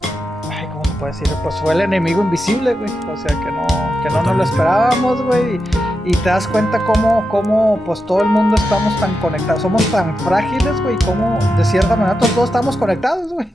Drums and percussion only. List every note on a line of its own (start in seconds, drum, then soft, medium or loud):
0.03 cross-stick medium
0.03 closed hi-hat medium
0.43 closed hi-hat soft
0.84 kick medium
0.84 closed hi-hat soft
1.25 kick medium
1.25 closed hi-hat medium
1.66 closed hi-hat soft
2.08 closed hi-hat soft
2.47 cross-stick loud
2.47 closed hi-hat medium
2.87 closed hi-hat soft
3.29 kick medium
3.29 closed hi-hat soft
3.69 kick loud
3.69 closed hi-hat medium
4.10 closed hi-hat soft
4.51 closed hi-hat soft
4.91 cross-stick loud
4.91 closed hi-hat medium
5.31 closed hi-hat soft
5.73 kick medium
5.73 closed hi-hat soft
6.13 kick loud
6.13 closed hi-hat medium
6.54 closed hi-hat soft
6.95 kick medium
6.95 closed hi-hat soft
8.57 kick loud
8.57 crash medium
8.97 closed hi-hat soft
9.38 closed hi-hat medium
9.78 snare loud
9.78 closed hi-hat medium
10.19 closed hi-hat soft
10.60 kick medium
10.60 closed hi-hat soft
11.01 kick loud
11.01 closed hi-hat loud
11.41 closed hi-hat soft
11.82 kick medium
11.82 closed hi-hat medium
12.22 snare loud
12.22 closed hi-hat medium
12.62 closed hi-hat soft